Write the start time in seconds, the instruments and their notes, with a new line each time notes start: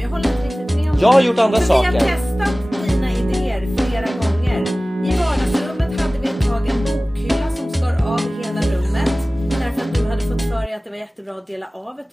Already playing: 808-style bass G#1, tine electric piano F#3 B3 D#4 G#4
0.23 808-style bass G#1, nylon-string guitar B3, snare, closed hi-hat
0.50 closed hi-hat
0.68 808-style bass D#2, nylon-string guitar G#3, closed hi-hat
0.93 tine electric piano F#3 B3 D#4 G#4, kick
1.12 nylon-string guitar F#3, closed hi-hat
1.38 closed hi-hat
1.54 808-style bass B1, tine electric piano F#3 B3, nylon-string guitar F#4, closed hi-hat
1.59 tine electric piano D#4 G#4
2.00 nylon-string guitar B3, snare, closed hi-hat
2.45 nylon-string guitar G#3, snare, closed hi-hat
2.72 snare
2.87 808-style bass G#1, tine electric piano F#3 B3, nylon-string guitar F#3, kick, closed hi-hat
2.91 tine electric piano D#4 G#4
3.15 closed hi-hat
3.33 nylon-string guitar F#4, closed hi-hat
3.77 808-style bass G#1, nylon-string guitar B3, snare, closed hi-hat
4.05 snare
4.21 808-style bass D#2, nylon-string guitar G#3, snare, closed hi-hat
4.46 tine electric piano F#3 B3 D#4 G#4, kick
4.65 nylon-string guitar F#3, closed hi-hat
5.06 808-style bass B1, tine electric piano F#3 B3, nylon-string guitar F#4
5.11 tine electric piano D#4 G#4, open hi-hat
5.35 808-style bass G#1, snare
5.53 nylon-string guitar B3, snare, closed hi-hat
5.80 kick
5.97 808-style bass F#1, nylon-string guitar G#3, snare, closed hi-hat
6.25 snare
6.39 808-style bass G#1, tine electric piano E3 G#3, nylon-string guitar G#3, kick, closed hi-hat
6.43 tine electric piano C#4 G#4
6.68 snare
6.85 nylon-string guitar C#5, closed hi-hat
7.29 808-style bass G#1, nylon-string guitar E4, snare, closed hi-hat
7.56 closed hi-hat
7.73 808-style bass D#2, nylon-string guitar C#4, closed hi-hat
7.99 tine electric piano E3 G#3 C#4 G#4, kick
8.17 nylon-string guitar G#3, closed hi-hat
8.43 closed hi-hat
8.60 808-style bass B1, tine electric piano E3 G#3, nylon-string guitar C#5, closed hi-hat
8.64 tine electric piano C#4 G#4
9.06 nylon-string guitar E4, snare, closed hi-hat
9.50 nylon-string guitar C#4, snare, closed hi-hat
9.77 snare
9.92 808-style bass G#1, tine electric piano E3 B3, nylon-string guitar G#3, kick, closed hi-hat
9.96 tine electric piano D#4 G#4
10.20 closed hi-hat
10.39 nylon-string guitar G#4, closed hi-hat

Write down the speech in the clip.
Jag håller inte riktigt med om Jag det har gjort andra För vi saker. har testat dina idéer flera gånger. I vardagsrummet hade vi ett tag en bokhylla som skar av hela rummet. Därför att du hade fått för dig att det var jättebra att dela av ett